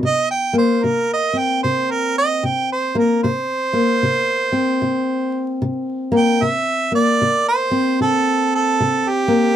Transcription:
0.03 C3 D#5
0.31 G5
0.53 A#3
0.58 C5
0.84 C3 A#4
1.13 D#5
1.33 C4
1.38 G5
1.63 C3 C5
1.90 A#4
2.18 D#5
2.43 C3 G5
2.72 C5
2.95 A#3 A#4
3.23 C3 C5
3.73 A#3
4.03 C3
4.52 C4
4.82 C3
5.62 C3
6.12 A#3
6.16 G5
6.42 C3 E5
6.92 A#3 D5
7.22 C3
7.48 C5
7.71 C4
8.01 C3 A4
8.55 A4
8.80 C3
9.09 G4
9.28 A#3

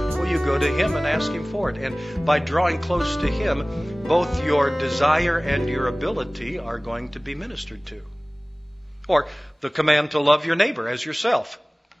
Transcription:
Already playing: D4 F#4 B4
0.08 D2 D3, shaker
0.16 F#4
0.36 shaker
0.60 D4 F#4 B4, shaker
0.66 D4
0.86 G1, shaker
0.91 E4
1.11 A1 A3 C4 G4 B4
1.19 D4
1.63 A1
1.90 C4 G4 B4
2.15 E2 E3
2.69 C4 G4 B4
2.95 A1
3.00 D4
3.22 A1 A3 C4 G4 B4
3.28 C4
3.54 E3
3.76 A1
3.83 G3
4.04 B3 C4 G4 B4
4.32 E2 E3
4.39 C4
4.91 C4 G4 B4
5.19 A1
5.45 G3
5.49 G1 D4
5.56 F#4
5.60 B4

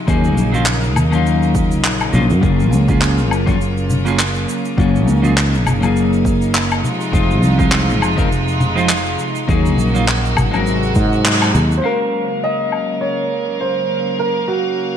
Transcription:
0.07 D#2 C#3 F#3 A#3 C#4 D#4 G#4, kick, shaker
0.24 shaker
0.37 A#1, high conga, shaker
0.52 F#3 A#3 C#4 D#4 F4, high conga, shaker
0.66 clap, shaker
0.83 shaker
0.96 D#2, low conga, low woodblock, shaker
1.10 F#3 A#3 C#4 D#4, high conga, low woodblock, shaker
1.15 F4
1.26 shaker
1.42 shaker
1.55 kick, shaker
1.71 shaker
1.84 A#1, clap, shaker
2.00 low woodblock, shaker
2.12 A#1 F#3 A#3 C#4 D#4 F4, low conga, shaker
2.30 F#2, shaker
2.41 F#1 F#3 A#3 C#4 F4 G#4, kick, shaker
2.60 shaker
2.73 C#2, high conga, shaker
2.88 F#3 A#3 C#4 F4 G#4, kick, high conga, shaker
3.02 clap, shaker
3.18 shaker
3.31 F#1, low woodblock, shaker
3.46 F#3 A#3 C#4 F4 C#5, kick, high conga, shaker
3.61 shaker
3.77 shaker
3.90 low conga, shaker
4.05 F#3 A#3 C#4 F4 G#4, shaker
4.19 clap, shaker
4.35 shaker
4.49 shaker
4.65 shaker
4.77 F#1 F#3 A#3 C#4 D#4 F4 C#5, kick, shaker
4.96 shaker
5.08 C#2, high conga, shaker
5.22 F#3 A#3 C#4 F4 G#4, high conga, shaker
5.38 clap, shaker
5.54 shaker
5.67 F#1, low conga, low woodblock, shaker
5.80 F#3 A#3 C#4 F4, high conga, low woodblock, shaker
5.85 G#4
5.96 shaker
6.13 shaker
6.25 kick, shaker
6.42 shaker
6.55 clap, shaker
6.71 low woodblock, shaker
6.84 C3 F3 G#3 F4, low conga, shaker
7.01 shaker
7.12 F1 F3 G#3 C4 D#4 F4, kick, shaker
7.31 shaker
7.43 C2, high conga, shaker
7.58 F3 G#3 C4 D#4 F4, kick, high conga, shaker
7.72 clap, shaker
7.90 shaker
8.02 F1, low woodblock, shaker
8.16 F3 G#3 C4 D#4 A#4, kick, high conga, shaker
8.32 shaker
8.48 shaker
8.60 low conga, shaker
8.75 F3 G#3 C4 D#4 F4, shaker
8.89 clap, shaker
9.06 shaker
9.19 shaker
9.35 shaker
9.47 D#2 C#3 F#3 A#3 C#4 D#4 F#4 G#4, kick, shaker
9.66 shaker
9.78 A#1, high conga, shaker
9.94 F#3 A#3 C#4 D#4 F4, high conga, shaker
10.08 clap, shaker
10.25 shaker
10.37 G#1, kick, low conga, low woodblock, shaker
10.51 G#3 C4 F#4, high conga, low woodblock, shaker
10.56 A#4
10.66 C3 G#3 D#4, shaker
10.83 shaker
10.95 G#2, kick, shaker
11.13 shaker
11.26 clap, shaker
11.42 low woodblock, shaker
11.55 D#2, low conga, shaker
11.71 shaker
11.78 G#3 C5
11.82 C#3 F#3 A#3 C#4 F#4 A#4 F5, shaker
12.02 shaker
12.14 shaker
12.30 shaker
12.43 D#5, shaker
12.60 shaker
12.72 low woodblock, shaker
12.89 shaker
13.01 C#5, shaker
13.19 shaker
13.31 shaker
13.48 shaker
13.60 C5
13.78 shaker
13.90 shaker
14.07 shaker
14.19 A#4, shaker
14.48 F#4, shaker
14.65 shaker
14.78 shaker

